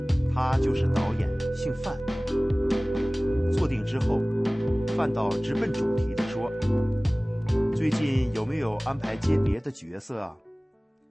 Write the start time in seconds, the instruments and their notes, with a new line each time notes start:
Already playing: ambient pad B4
0.09 upright bass E1, kick, closed hi-hat
0.51 vibraphone B3 D4 E4, kick, closed hi-hat
0.56 vibraphone G4
0.77 upright bass E1
0.96 snare, closed hi-hat
1.20 kick
1.40 closed hi-hat
1.84 closed hi-hat
2.08 snare
2.26 vibraphone B3 D4 E4 G4, closed hi-hat
2.50 kick
2.70 snare, closed hi-hat
2.93 vibraphone B3 D4 E4, snare
2.97 vibraphone G4
3.14 closed hi-hat
3.37 upright bass E2
3.57 upright bass A1, kick, closed hi-hat
3.97 vibraphone A3 C4
4.01 vibraphone E4 G4, kick, closed hi-hat
4.45 snare, closed hi-hat
4.68 kick
4.88 snare, closed hi-hat
5.31 closed hi-hat
5.55 snare
5.74 vibraphone A3 C4 E4 G4, closed hi-hat
5.98 kick
6.18 snare, closed hi-hat
6.60 upright bass G1, vibraphone A3 C4 E4, closed hi-hat
6.65 vibraphone F#4
7.05 upright bass A1, kick, closed hi-hat
7.47 vibraphone A3 C4 E4 G4, kick, closed hi-hat
7.73 upright bass A1
7.92 snare, closed hi-hat
8.15 kick
8.36 closed hi-hat
8.80 closed hi-hat
9.04 snare
9.22 upright bass G1, vibraphone A3 C4 E4 G4, closed hi-hat
9.46 kick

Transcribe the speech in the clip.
他就是导演，姓范。坐定之后，范导直奔主题的说：“最近有没有安排接别的角色啊？”